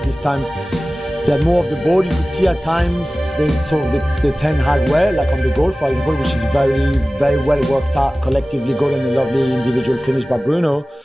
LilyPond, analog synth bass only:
\new Staff \with { instrumentName = "Analog synth bass" } { \clef bass \time 4/4 \key g \minor \tempo 4 = 87 g,,16 g,16 g,,16 g,16 g,,16 g,,16 g,,16 g,,16 g,,16 g,16 g,,16 g,,16 d,16 d,16 g,,16 g,,16 | d,16 d,,16 d,16 d,,16 d,16 d,16 d,16 d,16 d,16 d,,16 d,16 d,16 a,,16 a,,16 d,16 d,16 | d,16 d,,16 d,16 d,,16 d,16 d,16 d,16 d,16 d,16 d,,16 d,16 a,,16 d,,16 d,16 d,,16 d,16 | g,,2. r4 | }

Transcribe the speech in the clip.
This time, they had more of the ball. You could see at times the sort of the, the Ten Hag way, like on the goal, for example, which is very very well worked out collectively goal and a lovely individual finish by Bruno.